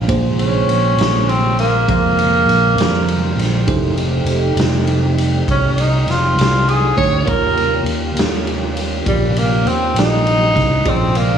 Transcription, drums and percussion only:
0.09 kick loud
0.09 ride medium
0.39 ride medium
0.69 ride medium
0.98 snare loud
0.98 ride medium
1.29 ride medium
1.59 ride medium
1.89 kick loud
1.89 ride medium
2.19 ride medium
2.49 ride medium
2.78 snare loud
2.78 ride medium
3.08 ride medium
3.39 snare soft
3.39 ride medium
3.68 kick loud
3.68 ride medium
3.97 ride medium
4.26 ride medium
4.57 snare loud
4.57 ride medium
4.87 ride medium
5.18 ride medium
5.48 kick loud
5.48 ride medium
5.78 ride medium
6.08 snare soft
6.08 ride soft
6.39 snare loud
6.39 ride medium
6.69 ride medium
6.98 kick medium
6.98 snare soft
6.98 ride medium
7.27 kick loud
7.27 ride medium
7.57 ride medium
7.86 ride medium
8.17 snare loud
8.17 ride medium
8.47 ride medium
8.77 ride medium
9.06 kick loud
9.06 ride medium
9.36 ride medium
9.67 ride medium
9.96 snare loud
9.96 ride medium
10.27 ride medium
10.56 kick medium
10.56 snare soft
10.56 ride medium
10.85 kick loud
10.85 ride medium
11.15 ride medium

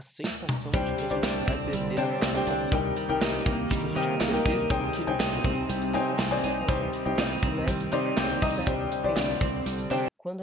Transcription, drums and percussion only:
0.24 snare medium
0.49 mid tom medium
0.74 kick loud
0.74 closed hi-hat medium
0.98 closed hi-hat medium
1.23 snare loud
1.23 clap medium
1.23 closed hi-hat medium
1.48 kick loud
1.48 closed hi-hat medium
1.73 closed hi-hat loud
1.97 clap medium
1.97 closed hi-hat medium
2.22 snare loud
2.22 clap medium
2.22 closed hi-hat medium
2.35 closed hi-hat medium
2.47 closed hi-hat medium
2.72 kick loud
2.72 closed hi-hat medium
2.96 closed hi-hat medium
3.22 snare loud
3.22 clap medium
3.22 closed hi-hat medium
3.46 kick loud
3.46 closed hi-hat medium
3.71 kick medium
3.71 closed hi-hat loud
3.96 clap medium
3.96 closed hi-hat medium
4.20 snare loud
4.20 clap medium
4.20 closed hi-hat medium
4.33 closed hi-hat medium
4.45 kick medium
4.45 closed hi-hat medium
4.70 kick loud
4.70 closed hi-hat medium
4.95 closed hi-hat medium
5.20 snare loud
5.20 clap medium
5.20 closed hi-hat medium
5.44 kick loud
5.44 closed hi-hat medium
5.70 closed hi-hat loud
5.82 closed hi-hat medium
5.94 clap medium
5.94 closed hi-hat medium
6.19 snare loud
6.19 clap medium
6.19 closed hi-hat medium
6.31 closed hi-hat medium
6.44 closed hi-hat medium
6.69 kick loud
6.69 closed hi-hat medium
6.93 closed hi-hat medium
7.18 snare loud
7.18 clap medium
7.18 closed hi-hat medium
7.43 kick loud
7.43 closed hi-hat medium
7.68 kick medium
7.68 closed hi-hat loud
7.80 closed hi-hat medium
7.92 clap medium
7.92 closed hi-hat medium
8.17 snare loud
8.17 clap medium
8.17 closed hi-hat medium
8.30 closed hi-hat medium
8.42 kick medium
8.42 open hi-hat medium
8.67 kick loud
8.67 closed hi-hat medium
8.92 closed hi-hat medium
9.16 snare loud
9.16 clap medium
9.16 closed hi-hat medium
9.41 kick loud
9.41 closed hi-hat medium
9.66 closed hi-hat loud
9.79 closed hi-hat soft
9.91 clap medium
9.91 closed hi-hat medium

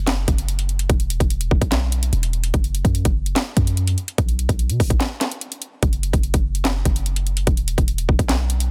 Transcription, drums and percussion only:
0.07 snare loud
0.07 clap loud
0.07 closed hi-hat medium
0.28 kick medium
0.28 closed hi-hat medium
0.38 closed hi-hat medium
0.48 closed hi-hat medium
0.59 closed hi-hat medium
0.69 closed hi-hat soft
0.79 closed hi-hat medium
0.90 kick loud
0.90 closed hi-hat medium
1.00 closed hi-hat medium
1.10 closed hi-hat medium
1.20 kick medium
1.20 closed hi-hat medium
1.30 closed hi-hat medium
1.41 closed hi-hat medium
1.51 kick loud
1.61 kick loud
1.61 closed hi-hat medium
1.72 snare loud
1.72 clap loud
1.72 closed hi-hat medium
1.92 closed hi-hat medium
2.03 closed hi-hat medium
2.13 closed hi-hat medium
2.23 closed hi-hat medium
2.33 closed hi-hat soft
2.44 closed hi-hat medium
2.54 kick loud
2.54 closed hi-hat medium
2.64 closed hi-hat medium
2.75 closed hi-hat medium
2.85 kick loud
2.85 closed hi-hat medium
2.95 closed hi-hat medium
3.05 kick medium
3.05 closed hi-hat medium
3.26 closed hi-hat medium
3.36 snare loud
3.36 clap loud
3.36 closed hi-hat medium
3.57 kick medium
3.57 closed hi-hat medium
3.67 closed hi-hat medium
3.77 closed hi-hat medium
3.87 closed hi-hat medium
3.98 closed hi-hat soft
4.08 closed hi-hat medium
4.18 kick loud
4.18 closed hi-hat medium
4.29 closed hi-hat medium
4.39 closed hi-hat medium
4.49 kick loud
4.49 closed hi-hat medium
4.59 closed hi-hat medium
4.70 closed hi-hat medium
4.80 kick loud
4.80 open hi-hat medium
4.90 kick loud
4.90 closed hi-hat medium
5.00 snare loud
5.00 clap loud
5.00 closed hi-hat medium
5.21 snare medium
5.21 clap medium
5.21 closed hi-hat medium
5.32 closed hi-hat medium
5.41 closed hi-hat medium
5.52 closed hi-hat medium
5.62 closed hi-hat medium
5.83 kick loud
5.83 closed hi-hat medium
5.93 closed hi-hat medium
6.03 closed hi-hat medium
6.13 kick loud
6.13 closed hi-hat medium
6.23 closed hi-hat medium
6.34 kick medium
6.34 closed hi-hat medium
6.55 closed hi-hat medium
6.65 snare loud
6.65 clap loud
6.65 closed hi-hat medium
6.85 kick medium
6.85 closed hi-hat medium
6.96 closed hi-hat medium
7.06 closed hi-hat medium
7.16 closed hi-hat medium
7.27 closed hi-hat soft
7.37 closed hi-hat medium
7.47 kick loud
7.47 closed hi-hat medium
7.57 closed hi-hat medium
7.68 closed hi-hat medium
7.78 kick medium
7.78 closed hi-hat medium
7.88 closed hi-hat medium
7.98 closed hi-hat medium
8.09 kick loud
8.19 kick loud
8.19 closed hi-hat medium
8.29 snare loud
8.29 clap medium
8.29 closed hi-hat medium
8.50 closed hi-hat medium
8.60 closed hi-hat medium

